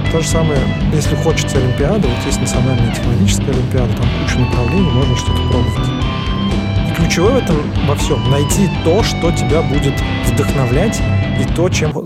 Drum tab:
CC |x---x---x---x---|x---x---x---x---|x---x---x---x---|x---x---x---x---|
SD |----o-------o---|----o-------o---|----o-------o---|----o-------o---|
T1 |----------------|----------------|----------------|----------------|
T2 |----------------|----------------|----------------|----------------|
FT |----------------|----------------|----------------|----------------|
BD |o-o-o-o-o-o-o-o-|o-o-o-o-o-o-o-o-|o-o-o-o-o-o-o-o-|o-o-o-o-o-o-o-o-|

CC |x---x---x---x---|x---x-----------|
SD |----o-------o---|----o---o-------|
T1 |----------------|----------oo----|
T2 |----------------|------------o---|
FT |----------------|--------------oo|
BD |o-o-o-o-o-o-o-o-|o-o-o-o-o---o---|